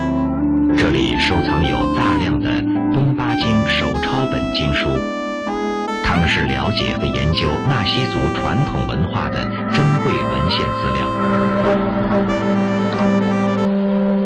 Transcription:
Already playing: tine electric piano D2 F3 A3 C4 E4, harmonica E4
0.69 tine electric piano D2 F3 A3 C4 E4
1.14 harmonica A5
1.31 tine electric piano D2 F3 A3 C4 E4, harmonica G5
1.48 harmonica A5
1.64 harmonica G5
1.82 harmonica C5
1.98 tine electric piano A2 G3 B3 C4 E4, harmonica C5
2.75 tine electric piano A2 G3 B3 C4 E4
3.29 harmonica G5
3.40 tine electric piano D2 F3 A3 C4 E4, harmonica D5
3.94 harmonica G#4
4.04 tine electric piano G#3 B3 D4 E4
4.21 harmonica E5
4.80 tine electric piano G#3 B3 D4 E4
4.97 harmonica D5
5.46 tine electric piano G#3 B3 D4 E4, harmonica G#4
5.88 harmonica A4
6.10 tine electric piano A2 G3 B3 C4 E4, harmonica G5
6.31 harmonica A5
6.47 harmonica G5
6.64 harmonica E5
6.81 harmonica D5
6.87 tine electric piano A2 G3 B3 C4 E4
6.99 harmonica E5
7.15 harmonica D5
7.33 harmonica C5
7.50 tine electric piano A2 G3 B3 C4 E4, harmonica A4
7.67 harmonica G4
8.16 tine electric piano A2 G3 B3 C4 E4
8.92 tine electric piano A2 G3 B3 C4 E4
9.58 tine electric piano A2 G3 B3 C4 E4
9.72 harmonica G4
9.99 harmonica A4
10.12 harmonica C5
10.21 tine electric piano A2 G3 A3 C4 E4
10.49 harmonica C5
10.99 tine electric piano A2 G3 A3 C4 E4
11.64 tine electric piano A2 G3 A3 C4 E4
12.27 tine electric piano A2 G3 B3 C4 E4, harmonica D5
12.42 harmonica A4
12.55 harmonica G4
12.69 harmonica D5
12.80 harmonica A4
12.94 harmonica G4
13.05 tine electric piano A2 G3 B3 C4 E4, harmonica D5
13.21 harmonica A4
13.33 harmonica G4
13.47 harmonica D5
13.57 harmonica A4

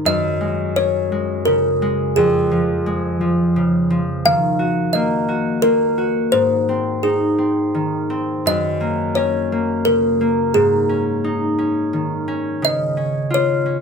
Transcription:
Already playing: harp C4 D#4
0.05 harp F#2, kalimba D#5
0.41 harp G#3
0.76 harp C#4, kalimba C#5
1.12 harp G#3
1.45 harp C#3, kalimba A#4
1.82 harp G#3
2.16 harp F2, kalimba G#4
2.51 harp F3
2.86 harp G#3
3.21 harp F3
3.56 harp C#3
3.90 harp F3
4.25 harp D#3, kalimba F5
4.59 harp F#4
4.93 harp A#3, kalimba D#5
5.28 harp F#4
5.62 harp A#3, kalimba A#4
5.98 harp F#4
6.32 harp G#2, kalimba C5
6.69 harp C4
7.03 harp D#4, kalimba G#4
7.38 harp C4
7.75 harp D#3
8.10 harp C4
8.46 harp F#2, kalimba D#5
8.81 harp A#3
9.15 harp C#4, kalimba C#5
9.52 harp A#3
9.85 harp C#3, kalimba A#4
10.21 harp A#3
10.54 harp G#2, kalimba G#4
10.89 harp C#4
11.24 harp D#4
11.59 harp C#4
11.93 harp D#3
12.28 harp C#4
12.62 harp C#3, kalimba D#5
12.97 harp C#4
13.30 harp F4, kalimba C#5
13.66 harp C#4

